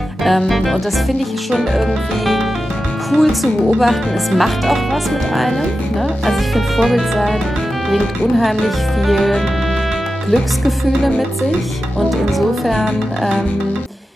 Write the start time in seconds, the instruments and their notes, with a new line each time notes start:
0.19 upright bass G1, trombone D3, upright piano G3 A#3 D4, tenor saxophone A#3, high bongo, high conga, high timbale, long guiro
0.49 upright bass G1, trombone D3, upright piano G3 A#3 D4, tenor saxophone A#3, high bongo, high conga, high timbale, long guiro
0.63 upright bass C2, trombone E3, upright piano A#3 C4 E4, tenor saxophone C4, high bongo, high conga, high timbale, long guiro
0.93 upright bass C2, trombone E3, upright piano A#3 C4 E4, tenor saxophone C4, high bongo, high conga, high timbale, long guiro
1.23 upright piano A2 A3 A4, high bongo, high conga, long guiro
1.37 high conga, high timbale
1.52 upright piano A2 A3 A4, trombone F3, tenor saxophone D4, high bongo, high conga, high timbale, low timbale, short guiro
1.67 upright bass C2, trombone E3, tenor saxophone C4, high bongo, high conga, high timbale, short guiro
1.82 upright piano A2 A3 A4, high bongo, long guiro
1.95 upright piano C3 C4 E4, trombone G3, tenor saxophone E4, high bongo, high conga, high timbale
2.10 upright bass A1, trombone A3, tenor saxophone F4, high bongo, low bongo, high conga, high timbale, low timbale, short guiro
2.24 upright piano A2 A3 A4, trombone C#4, tenor saxophone G4, high bongo, high conga, short guiro
2.41 high bongo, high conga, high timbale, long guiro
2.54 upright piano C#3 C#4 E4, trombone A3, tenor saxophone F4, high bongo, high timbale
2.68 trombone E3, tenor saxophone C#4, high bongo, high conga, high timbale, low timbale, short guiro
2.84 upright bass A2, upright piano C#3 C#4 E4, high conga, low conga, high timbale, short guiro
3.00 high bongo, high conga, long guiro
3.14 upright piano C#3 C#4 E4, high bongo, high conga, high timbale
3.28 upright bass D2, high bongo, low bongo, high conga, high timbale, low timbale, short guiro
3.44 upright piano A2 A3 A4, high bongo, high conga, high timbale, short guiro
3.59 upright piano A2 A3 A4, high bongo, high conga, long guiro
3.73 high conga, high timbale
3.87 upright piano A2 A3 A4, trombone F3, tenor saxophone D4, high bongo, high conga, high timbale, low timbale, short guiro
4.02 upright bass A1, trombone E3, tenor saxophone C4, high bongo, high conga, high timbale, short guiro
4.17 upright piano A2 A3 A4, high bongo, high conga, long guiro
4.32 upright piano C3 C4 D4, trombone G3, tenor saxophone E4, high bongo, high conga, high timbale
4.46 upright bass G#1, trombone A3, tenor saxophone F4, high bongo, low bongo, high conga, high timbale, low timbale, short guiro
4.61 upright piano C3 C4 C5, trombone A#3, tenor saxophone F#4, high bongo, high conga, short guiro
4.75 high bongo, high conga, high timbale, long guiro
4.91 upright piano D#3 D#4 F#4, trombone G#3, tenor saxophone F4, high bongo, high timbale
5.05 trombone D#3, tenor saxophone C4, high bongo, high conga, high timbale, short guiro
5.20 upright bass D#2, upright piano D#3 D#4 F#4, high bongo, high conga, low conga, high timbale, short guiro
5.35 high bongo, high conga, low conga, high timbale, long guiro
5.49 upright piano D#3 D#4 F#4, high bongo, high conga, low timbale
5.64 upright bass C#2, low bongo, high conga, low timbale, short guiro
5.79 upright piano C#3 C#4 C#5, low bongo, high conga, low timbale, short guiro
5.94 upright piano C#3 C#4 C#5, high bongo, high conga, long guiro
6.09 high conga, high timbale
6.23 upright piano C#3 C#4 C#5, trombone A#3, tenor saxophone G4, high bongo, high conga, high timbale, low timbale, short guiro
6.38 upright bass G#1, trombone C4, tenor saxophone G#4, high bongo, high conga, high timbale, short guiro
6.53 upright piano C#3 C#4 C#5, trombone C#4, tenor saxophone A#4, high bongo, high conga, long guiro
6.67 upright piano F3 F4 G#4, trombone C#4, tenor saxophone A#4, high bongo, high conga, high timbale
6.82 upright bass B1, trombone C#4, tenor saxophone G#4, high bongo, low bongo, high conga, high timbale, low timbale, short guiro
6.97 upright piano B2 B3 B4, trombone A3, tenor saxophone E4, high bongo, high conga, short guiro
7.12 high bongo, high conga, high timbale, long guiro
7.26 upright piano D3 D4 F#4, trombone A3, tenor saxophone F#4, high bongo, high conga, high timbale
7.41 trombone F#3, tenor saxophone D4, high bongo, high conga, high timbale, low timbale, short guiro
7.55 upright bass E2, upright piano E3 E4 G#4, trombone G#3, tenor saxophone E4, high conga, low conga, high timbale, short guiro
7.71 trombone C4, tenor saxophone G4, high bongo, high conga, low conga, long guiro
7.85 upright piano E3 E4 G#4, high bongo, high conga, high timbale
8.00 upright bass A1, high bongo, low bongo, high conga, high timbale, low timbale, short guiro
8.15 upright piano C3 C4 C5, high bongo, high conga, high timbale, short guiro
8.30 upright piano C3 C4 C5, high bongo, high conga, long guiro
8.44 high conga, high timbale
8.59 upright piano C3 C4 C5, trombone G3, tenor saxophone D4, high bongo, high conga, high timbale, low timbale, short guiro
8.74 upright bass C2, trombone E3, tenor saxophone C4, high bongo, high conga, high timbale, short guiro
8.89 upright piano C3 C4 C5, high bongo, high conga, long guiro
9.03 upright piano E3 E4 G4, trombone G3, tenor saxophone D4, high bongo, high conga, high timbale
9.18 upright bass C2, high bongo, low bongo, high timbale, low timbale, short guiro
9.33 upright piano C3 C4 C5, trombone G3, tenor saxophone E4, high bongo, high conga, short guiro
9.47 high bongo, high conga, high timbale, long guiro
9.62 upright piano E3 E4 G4, high bongo, high timbale
9.77 high bongo, high timbale, low timbale, short guiro
9.91 upright bass G2, upright piano E3 E4 G4, high timbale, short guiro
10.06 high bongo, long guiro
10.21 upright piano E3 E4 G4, high bongo, high timbale
10.36 upright bass C2, high bongo, low bongo, low conga, high timbale, low timbale, short guiro
10.50 upright piano C3 C4 C5, high bongo, low conga, high timbale, short guiro
10.65 upright piano C3 C4 C5, high bongo, high conga, high timbale, long guiro
10.80 trombone C4, high conga, high timbale
10.95 upright piano E3 E4 G4, trombone B3, high bongo, high conga, high timbale, short guiro
11.09 upright bass G2, upright piano E3 E4 G4, trombone A3, high bongo, short guiro
11.24 trombone G3, high bongo, high conga, high timbale, long guiro
11.39 upright piano C3 C4 C5, high bongo, high timbale
11.54 upright bass B1, upright piano E3 E4 G4, high bongo, low bongo, high conga, high timbale, low timbale, short guiro
11.69 upright piano D3 D4 F#4, high bongo, high conga, short guiro
11.83 high bongo, high conga, high timbale, long guiro
11.98 upright piano B2 B3 B4, trombone E4, high conga
12.13 trombone D4, high bongo, high conga, high timbale, short guiro
12.27 upright bass E2, upright piano D3 D4 E4, trombone C#4, high bongo, high conga, low conga, high timbale, short guiro
12.42 upright piano B2 B3 B4, trombone B3, high bongo, high conga, long guiro
12.57 upright piano D3 D4 E4, high bongo, high conga, high timbale
12.71 upright bass A1, high bongo, low bongo, high conga, low timbale, short guiro
12.87 upright piano C3 C4 C5, high bongo, high conga, high timbale, short guiro
13.02 upright piano C3 C4 C5, high bongo, high conga, high timbale, long guiro
13.16 high conga, high timbale
13.31 upright piano E3 E4 G4, high bongo, high conga, high timbale, short guiro
13.45 upright bass E2, upright piano E3 E4 G4, high bongo, short guiro
13.60 high bongo, high conga, high timbale, long guiro
13.75 upright piano C3 C4 C5, high bongo, high conga, high timbale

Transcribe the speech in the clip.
Ähm, und das finde ich schon irgendwie cool zu beobachten. Es macht auch was mit einem. Ne? Also ich finde, Vorbild sein bringt unheimlich viel Glücksgefühle mit sich. Und insofern ähm,